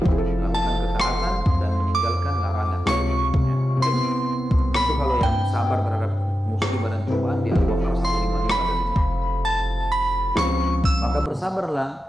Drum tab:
SD |----r-------r---|----r-------r---|----r-------r---|
BD |o-----o-------o-|---o--o---------|o-----o-------o-|